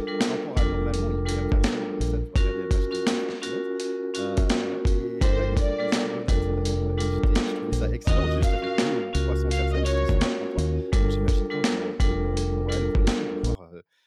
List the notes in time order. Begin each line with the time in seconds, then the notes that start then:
0.07 G3 D4 F4 A4 A#4
0.21 snare, closed hi-hat
0.57 F1 G3 D4 F4 A4 A#4, kick, closed hi-hat
0.94 closed hi-hat
1.26 G3 D4 F4 A4 A#4, closed hi-hat
1.52 G1, kick
1.64 snare, closed hi-hat
2.00 A#1, closed hi-hat
2.36 C#4 F4 F#4 A#4, kick, closed hi-hat
2.71 kick, closed hi-hat
2.91 C#4 F4 F#4 A#4, closed hi-hat
3.07 snare, closed hi-hat
3.29 snare
3.42 C#4 F4 F#4 A#4, closed hi-hat
3.80 closed hi-hat
4.14 C#4 F4 F#4 A#4, closed hi-hat
4.37 kick, closed hi-hat
4.50 snare, closed hi-hat
4.85 kick, closed hi-hat
5.21 G1 G3 D4 F4 A4 A#4 C5, kick, closed hi-hat
5.57 D5, kick, closed hi-hat
5.79 G3 D4 F4 A4 A#4
5.92 snare, closed hi-hat
6.28 F1 G3 D4 F4 A4 A#4, kick, closed hi-hat
6.65 closed hi-hat
6.97 G3 D4 F4 A4 A#4, closed hi-hat
7.24 G1, kick
7.35 snare, closed hi-hat
7.72 A#1, closed hi-hat
8.07 D#2 C#4 F4 F#4 A#4 D#5, kick, closed hi-hat
8.42 F5, kick, closed hi-hat
8.62 C#4 F4 F#4 A#4
8.78 snare, closed hi-hat
9.13 C#2 C#4 F4 F#4 A#4, closed hi-hat
9.50 F5, closed hi-hat
9.73 D#5
9.85 C#4 F4 F#4 A#4 C#5, closed hi-hat
10.09 D2, kick
10.21 snare, closed hi-hat
10.57 D#2, closed hi-hat
10.92 G1 G3 D4 F4 A4 A#4, kick, closed hi-hat
11.28 kick, closed hi-hat
11.50 G3 D4 F4 A4 A#4
11.64 snare, closed hi-hat
12.00 F1 G3 D4 F4 A4 A#4, kick, closed hi-hat
12.37 closed hi-hat
12.69 G3 D4 F4 A4 A#4, closed hi-hat
12.95 G1, kick
13.07 snare, closed hi-hat
13.43 A#1, closed hi-hat